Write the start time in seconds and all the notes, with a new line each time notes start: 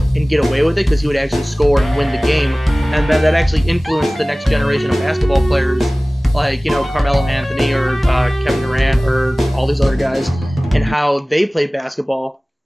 Already playing: C2
0.41 A#1, snare, open hi-hat
0.87 G1, kick, open hi-hat
1.31 A1, snare, open hi-hat
1.62 kick
1.77 A#1 D5 F5, kick, open hi-hat
1.92 D5 F5
2.08 D5 F5
2.22 C2 G4 C5, snare, open hi-hat
2.39 G4 C5
2.54 G4 C5
2.67 D2 D4 A#4, kick, open hi-hat
2.83 D4 A#4
2.97 D4 A#4, muted fingered electric bass stroke, kick
3.11 D#2 G5, snare, open hi-hat
3.42 kick
3.56 F2, kick, open hi-hat
3.86 A#5, muted fingered electric bass stroke
4.00 G2 G5, snare, open hi-hat
4.16 F5
4.31 D5
4.46 A2 C#5, kick, open hi-hat
4.61 C5
4.76 F#4
4.90 F#2 F#4, snare, open hi-hat
5.21 kick
5.35 D2, kick, open hi-hat
5.80 C2, snare, open hi-hat
6.25 A1, kick, open hi-hat
6.69 G1 C6, snare, open hi-hat
6.84 F#5
6.99 D5, kick
7.14 A1 F#5, kick, open hi-hat
7.29 D5
7.44 C#5
7.59 A#1 C5, snare, open hi-hat
7.74 F#4
7.89 G4
8.03 C2 F4, kick, open hi-hat
8.18 G4
8.48 A1, snare, open hi-hat
8.78 kick
8.93 A#1, kick, open hi-hat
9.38 C2, snare, open hi-hat
9.82 G2, kick, snare
9.98 snare
10.13 snare
10.21 snare
10.27 F2, high tom
10.42 high tom
10.57 high tom
10.64 mid tom
10.71 A2, kick, mid tom
10.87 mid tom